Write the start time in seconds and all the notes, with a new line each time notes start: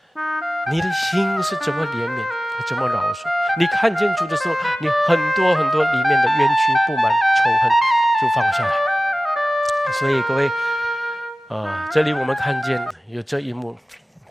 0.17 D#4
0.42 F5
0.66 G5
0.79 G#5
0.91 G5
1.13 F5
1.38 D#5
1.50 D5
1.61 D4
1.84 A#4
2.08 C5
2.31 A#4
2.79 D#5
3.01 D#5
3.26 F5
3.49 G5
3.61 G#5
3.72 G5
3.95 F5
4.18 D#5
4.31 D5
4.41 C5
4.64 B4
4.86 D5
5.09 C5
5.56 D#5
5.80 F5
6.05 G5
6.27 A5
6.40 A#5
6.49 A5
6.75 G5
6.98 A5
7.10 A#5
7.22 G5
7.45 A5
7.70 A#5
7.82 C6
7.92 A#5
8.15 A5
8.41 G5
8.52 F5
8.63 D5
8.88 G5
9.13 F5
9.25 D#5
9.36 D5
9.86 C5
10.13 A#4
11.65 D#4
11.91 F5
12.16 G5
12.28 G#5
12.39 G5
12.63 F5
12.87 D#5